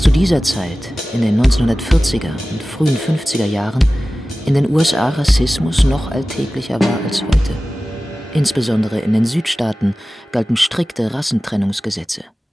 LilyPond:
\new DrumStaff \with { instrumentName = "Drums" } \drummode { \time 4/4 \tempo 4 = 60 <hh bd>8 hh8 hh8 <hh bd>8 <hh bd>8 hh8 hh8 hh8 | <hh bd>8 hh8 hh8 <hh bd>8 <hh bd>8 hh8 sn8 <bd cymr>8 | r4 r4 r4 r4 | }